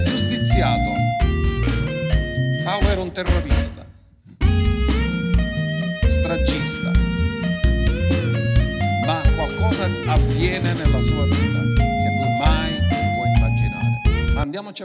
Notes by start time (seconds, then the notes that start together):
0.06 D3 G#3 A#3 C4 F4 D5, snare, closed hi-hat
0.19 G2
0.29 muted fingered electric bass stroke, snare, closed hi-hat
0.41 A#2
0.51 D3 G#3 A#3 C4 D4 F5, kick, closed hi-hat
0.75 A#1, closed hi-hat
0.96 A#2 F5, closed hi-hat
1.10 muted fingered electric bass stroke
1.20 D#2 C#3 G3 A#3 C4 F4 G4, kick, closed hi-hat
1.44 kick, snare, closed hi-hat
1.57 A#1
1.63 C#3 A#4, closed hi-hat
1.67 G3 A#3 C4 F4, snare
1.79 D#3
1.88 C5, closed hi-hat
2.02 D#3
2.10 C#3 G3 A#3 C4 D#5, kick, closed hi-hat
2.14 F4
2.35 C3, closed hi-hat
2.59 D#3, snare, closed hi-hat
2.81 D#2 A#3 C#4 D#4 A#4 C#5 D#5, kick, snare
3.27 D#2 A#3 C#4 D#4 A#4 C#5 D#5, kick, snare
3.50 D#2 A#3 C#4 D#4 A#4 C#5 D#5, kick, snare
4.42 F2 D#3 G#3 A#3 C4 G#4 G5, kick, crash
4.65 kick, closed hi-hat
4.77 C2
4.88 D#3 G#3 A#3 C4 D#4 A#4, snare, closed hi-hat
5.00 F3
5.11 closed hi-hat
5.23 F3
5.34 D#3 G#3 A#3 C4 G4, kick, closed hi-hat
5.39 D#5
5.57 D#3, closed hi-hat
5.79 F3 D#5, closed hi-hat
6.02 D#2 D#3 G#3 A#3 C4 A#4 C5, kick, closed hi-hat
6.25 closed hi-hat
6.38 C2
6.48 D#3 G#3 A#3 C4 D#4 A#4, snare, closed hi-hat
6.60 D#3
6.72 muted fingered electric bass stroke, snare, closed hi-hat
6.83 F3
6.94 D#3 G#3 A#3 C4 G4, kick, closed hi-hat
7.17 F2, closed hi-hat
7.41 F3 D#5, closed hi-hat
7.53 muted fingered electric bass stroke
7.63 A#1 D#3 G#3 C4 C#4 F4, kick, closed hi-hat
7.86 C5, kick, snare, closed hi-hat
8.00 F2
8.08 D#3 G#3 C4 C#4 F4, snare, closed hi-hat
8.22 A#2
8.33 C#5, closed hi-hat
8.44 A#2
8.55 D#3 G#3 C4 C#4 F4, kick, closed hi-hat
8.60 D#5
8.79 G2 F5, snare, closed hi-hat
9.02 A#2 C#5, closed hi-hat
9.25 G#1 D#3 G#3 C4 C#4 G#4 A#4, kick, closed hi-hat
9.48 snare, closed hi-hat
9.59 F2
9.71 D#3 G#3 C4 C#4 F4, snare, closed hi-hat
9.83 G2
9.93 muted fingered electric bass stroke, closed hi-hat
10.05 A#2
10.16 D#3 G#3 C4 C#4 G#4, kick, snare
10.29 snare
10.39 A#1 G#5, snare
10.52 F5, snare
10.61 A#2 C#5, snare
10.73 muted fingered electric bass stroke, snare
10.85 A#1 D3 G#3 A#3 C4 F4 G#4, kick, closed hi-hat
11.08 kick, closed hi-hat
11.20 F2
11.30 D3 G#3 A#3 C4 D4 A#4, snare, closed hi-hat
11.42 A#2
11.54 closed hi-hat
11.64 A#2
11.76 D3 G#3 A#3 C4 G#4 F5, kick, closed hi-hat
11.99 G2, closed hi-hat
12.23 A#2 F5, closed hi-hat
12.44 G#1 D3 G#3 A#3 C4 F4 D5, kick, closed hi-hat
12.69 closed hi-hat
12.79 F2
12.90 D3 G#3 A#3 C4 F4 F5, snare, closed hi-hat
13.02 G2
13.14 muted fingered electric bass stroke, closed hi-hat
13.25 A#2
13.36 D3 G3 G#3 A#3 C4 G#5, kick, closed hi-hat
13.59 A#1, closed hi-hat
13.71 muted fingered electric bass stroke
13.81 A#2 G#5, closed hi-hat
13.94 muted fingered electric bass stroke
14.04 D#2 C#3 G3 A#3 C4 F4 A#4, kick, closed hi-hat
14.28 kick, closed hi-hat
14.39 A#1